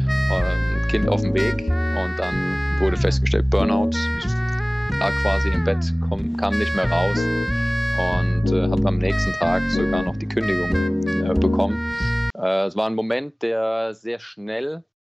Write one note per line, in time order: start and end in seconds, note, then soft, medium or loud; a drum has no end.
0.00 0.35 C2 medium
0.09 0.44 D#5 loud
0.38 0.99 A1 medium
0.42 0.77 C5 medium
0.75 1.05 C#5 medium
1.01 1.54 G#1 medium
1.01 1.95 A#3 medium
1.01 1.95 D#4 soft
1.01 1.96 G#4 soft
1.01 1.96 C#5 medium
1.38 1.52 A#4 loud
1.56 muted upright bass stroke soft
1.67 2.29 D#2 medium
1.67 2.19 F#4 medium
2.22 3.15 G#4 medium
2.32 2.93 C#2 medium
2.96 3.58 C2 medium
3.60 4.12 D#2 loud
3.60 3.86 A#3 medium
3.60 3.86 D#4 medium
3.60 3.87 G#4 medium
3.60 3.88 C#5 medium
3.95 4.24 A#4 medium
4.14 muted upright bass stroke soft
4.23 4.86 A#1 medium
4.23 4.29 F4 medium
4.28 4.61 F#4 medium
4.60 4.91 G#4 medium
4.90 5.51 C#2 medium
4.90 5.84 A#4 loud
5.54 6.16 E2 loud
6.19 6.70 D#2 medium
6.52 6.87 C#5 loud
6.72 muted upright bass stroke soft
6.83 7.45 A#1 medium
6.83 7.19 A#4 medium
7.14 7.41 A#3 medium
7.14 7.41 D#4 medium
7.14 7.42 G#4 medium
7.14 7.52 C5 medium
7.18 7.43 A#4 medium
7.48 8.09 A#1 medium
7.48 8.46 C#5 loud
8.12 8.74 A1 medium
8.43 8.85 G#3 medium
8.43 8.85 C#4 medium
8.43 8.86 F#4 medium
8.43 8.87 A#4 medium
8.77 9.28 G#1 loud
9.11 9.45 D#5 loud
9.31 muted upright bass stroke soft
9.42 9.93 F#1 medium
9.42 9.76 C5 medium
9.73 9.99 G#3 medium
9.73 10.00 C#4 medium
9.73 10.00 F#4 medium
9.73 10.01 A#4 medium
9.73 10.07 C#5 medium
9.96 muted upright bass stroke soft
10.07 10.68 G#1 medium
10.41 10.70 D#5 medium
10.69 11.32 E2 loud
10.69 11.32 G#3 medium
10.69 11.33 C#4 medium
10.69 11.35 F#4 medium
10.73 11.36 A#4 medium
10.73 10.88 C5 medium
11.07 11.20 C#5 medium
11.34 11.86 D#2 loud
11.34 11.60 G#3 medium
11.34 11.61 C#4 medium
11.34 11.61 F#4 medium
11.34 11.62 A#4 medium
11.70 12.30 A#4 loud
11.89 muted upright bass stroke soft
12.00 12.30 A#1 medium